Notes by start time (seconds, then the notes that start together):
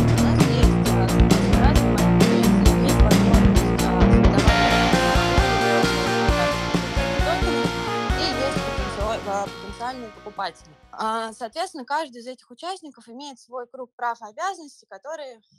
Already playing: D#1 D#2 A#2
0.07 snare
0.17 D#1 D#2 A#2, closed hi-hat
0.39 D#2 C3, snare, closed hi-hat
0.62 A#1 A#2 F3, kick, closed hi-hat
0.85 A#1 A#2 F3, closed hi-hat
1.08 A#1 A#2 F3, closed hi-hat
1.20 kick
1.30 A#1 A#2 G3, snare, closed hi-hat
1.43 snare
1.53 A#1 A#2 G3, kick, closed hi-hat
1.64 kick
1.75 A#1 A#2 F3, kick, closed hi-hat
1.98 A#1 A#2 F3, closed hi-hat
2.20 A#2 G3, snare, closed hi-hat
2.43 A#1 A#2 G3, closed hi-hat
2.65 A#1 A#2 F3, kick, closed hi-hat
2.88 A#1 A#2 F3, closed hi-hat
3.00 kick
3.11 A#1 A#2 G3, snare, closed hi-hat
3.33 A#1 A#2 G3, kick, closed hi-hat
3.45 kick
3.55 A#1 A#2 F3, kick, closed hi-hat
3.78 A#1 A#2 F3, closed hi-hat
4.00 A#2 G3, kick
4.13 kick
4.24 A#1 A#2 G3, kick
4.38 snare
4.46 A#1 A#2 F3 A#3 D4 F4, kick, crash
4.69 A#1 A#3 D4 F4, open hi-hat
4.91 A#1 F3 A#3 C4 D4 F4, snare, open hi-hat
5.14 A#1 A#3 D4 F4, kick, open hi-hat
5.38 A#1 G4, kick, open hi-hat
5.60 A#2, open hi-hat
5.82 A#1 A#2 F3 A#3 D4 F4 A#4, snare, open hi-hat
6.06 A#2 A#3 D4 F4 G4, open hi-hat
6.28 A#1 A#2 F3 A#3 D4 F4, kick, open hi-hat
6.41 snare
6.51 A#1 A#3 D4 F4, open hi-hat
6.74 A#1 F3 A#3 D4 F4, snare, open hi-hat
6.97 A#1 A#3 C#4 D4 F4, kick, open hi-hat
7.19 A#1 F#4, kick, open hi-hat
7.42 A#2 A#4, kick, open hi-hat
7.64 A#1 A#2 F3 A#3 D4 F4, snare, open hi-hat
7.87 A#2 A#3 D4 F4 G#4, open hi-hat
8.09 F#1 F#2 C#3 F#3 A#3 C#4 F#4, kick, open hi-hat
8.31 F#1 F#3 A#3 C#4 D#4 F#4, open hi-hat
8.54 F#1 F#3 A#3 C#4 F#4, snare, open hi-hat
8.77 F#1 F#3 A#3 C#4 F#4, kick, open hi-hat
9.00 F#1, kick, open hi-hat
9.22 F#2, open hi-hat
9.44 A#1 F#2 C#3 F#3 A#3 C#4 A#4, snare, open hi-hat
9.49 F#4
9.69 B1 B2 F#3 B3 D#4 F#4, kick, open hi-hat
9.91 B1 B2 F#3 B3 D#4 F#4, open hi-hat
10.04 snare
10.13 B1 B3 D#4 F#4, open hi-hat
10.36 B1 F#3 B3 D#4, snare, open hi-hat
10.40 F#4
10.60 B1 B3 C4 D#4 F#4, kick, open hi-hat
10.83 B1 B3, kick, open hi-hat
11.05 B2 B3, kick, open hi-hat
11.28 B1 B2 F#3 B3 D#4 F#4, kick
11.40 mid tom
11.52 B2 B3 D#4 F#4, kick
11.63 floor tom